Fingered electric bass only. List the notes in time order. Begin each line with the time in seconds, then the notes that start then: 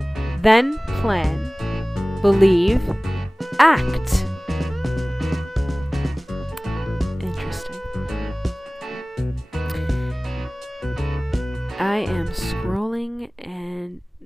Already playing: C#2
0.17 C#2
0.89 F#1
1.25 C#2
1.61 A1
1.97 F#1
2.33 A1
2.69 G#1
3.05 F#1
3.77 B1
4.13 F#2
4.50 D#2
4.86 B1
5.22 D#2
5.57 C#2
5.94 C#2
6.30 F#1
6.66 A1
6.87 A1
7.02 F#1
7.96 F#1
8.10 G#1
9.18 B1
9.55 D#2
9.76 D#2
9.90 B1
10.84 B1
10.99 C#2
11.34 B1
12.07 F#1
12.43 A1
12.64 A1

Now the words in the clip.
then plan, believe, act. Interesting. I am scrolling and